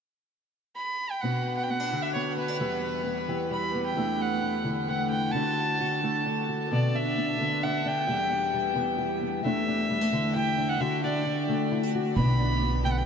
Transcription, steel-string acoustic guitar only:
1.23 B2 B3 D4 F#4
1.69 B3
1.80 D4
1.92 D3 F#4
2.15 B3
2.36 B3
2.48 D4
2.60 E2 G3 B3 G4
3.05 B3
3.28 E3 G4
3.51 G3
3.74 B3
3.96 E2 A3 D4 E4
4.42 D4
4.64 D3 E4
4.88 A3
5.12 D4
5.34 D3 D4 F#4
5.81 F#4
6.03 A3 F#4
6.25 D4
6.49 F#4
6.71 B2 B3 D4
6.95 D4
7.18 B3
7.40 D3 D4
7.63 D4
7.85 D4
8.07 E2 G3 B3 G4
8.31 B3
8.54 G3
8.75 E3 B3
8.98 G4
9.22 B3
9.44 E2 A3 D4 E4
9.68 D4
9.90 G3
10.01 A3
10.12 D3 D4
10.36 E4
10.58 D4
10.80 D3 D4 F#4
11.04 F#4
11.26 D4
11.48 A3 F#4
11.71 E4
11.83 F#4
11.95 F#4
12.17 B2 B3 D4
12.39 D4
12.62 B3
12.84 D3 D4

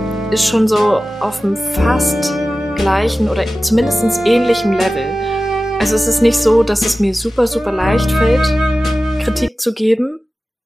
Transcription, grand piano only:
Already playing: D#3 G3 C4 B4
1.76 F#3 A3 C4
1.81 D#3
2.80 D5
3.06 C5
3.31 A4
3.55 F#4
3.75 F3 A3
3.82 A#3
3.86 D5
7.84 D#3 G3 A#3 D5
8.86 D#4
9.35 F4

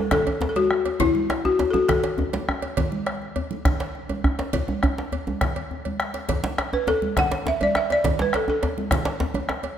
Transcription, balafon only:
Already playing: A4
0.12 A4
0.49 A4
0.56 F#4
1.00 E4
1.45 F#4
1.71 F#4 A4
1.89 A4
6.74 B4
6.88 A4
7.19 F#5
7.48 E5
7.63 D5
7.77 E5
7.92 D5
8.22 B4
8.36 A4
8.50 A4

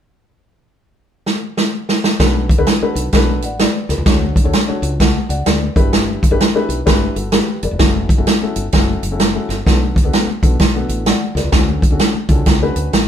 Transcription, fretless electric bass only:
2.20 B1
2.58 D2
2.82 muted fretless electric bass stroke
2.95 B1
3.13 B1
3.43 A1
3.89 C#2
3.98 C#2
4.06 D2
4.45 D2
4.69 muted fretless electric bass stroke
4.82 C#2
5.29 C#2
5.46 D2
5.76 G1
6.31 G1
6.54 muted fretless electric bass stroke
6.69 B1
6.87 G1
7.16 G1
7.63 F#1
7.71 E1
7.79 F#1
8.18 G1
8.42 muted fretless electric bass stroke
8.56 G1
8.73 F#1
9.03 F#1
9.49 G1
9.66 B1
10.03 D2
10.27 muted fretless electric bass stroke
10.43 B1
10.60 B1
10.89 A1
11.35 C#2
11.44 C#2
11.52 D2
11.90 D2
12.14 muted fretless electric bass stroke
12.29 C#2
12.46 C#2
12.76 D2
12.93 A1

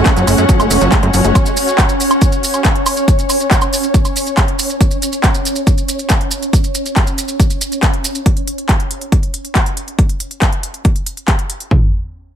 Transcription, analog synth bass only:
0.17 F#1
0.27 F#1
0.38 F#2
0.60 F#1
0.71 E1
0.81 F#1
1.03 F#2
1.14 F#1
1.24 F#1

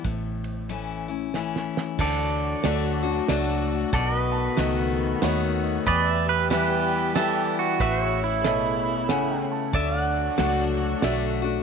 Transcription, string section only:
1.99 F#3 A3 D4 F#4
3.94 D#3 A3 B3
5.87 E3 G3 G4
7.80 C#3 A3 E4
9.74 F#3 D4 F#4

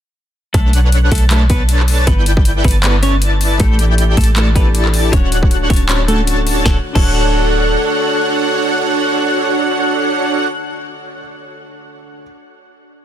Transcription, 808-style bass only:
0.54 B1
1.12 B1
2.07 G1
2.65 G1
3.60 A1
4.17 A1
5.13 D1
5.70 D1
6.66 D1
6.95 D1

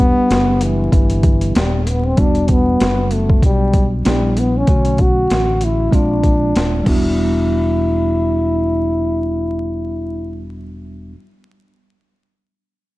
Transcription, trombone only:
Already playing: B3
0.63 E3
1.57 G3
1.88 B3
2.06 C4
2.20 D4
2.51 B3
3.13 A3
3.45 G3
4.07 G3
4.39 B3
4.57 C#4
5.01 F#4
5.64 E4
5.95 D4
6.88 E4

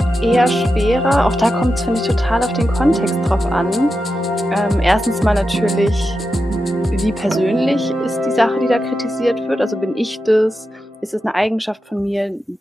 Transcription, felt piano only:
Already playing: F3 G3 C4 F4
0.32 F3 G3 C4 F4
2.91 F3 G3 C4
2.95 F4
5.53 F3 G3 C4 F4
6.33 F3 G3 C4 F4
6.50 F3 G3 C4 F4
7.29 E3 G3 C4
7.35 E4

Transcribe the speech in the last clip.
eher schwerer. Auch da kommt es, finde ich, total auf den Kontext drauf an. Ähm, erstens mal natürlich, wie persönlich ist die Sache, die da kritisiert wird? Also bin ich das? Ist es eine Eigenschaft von mir,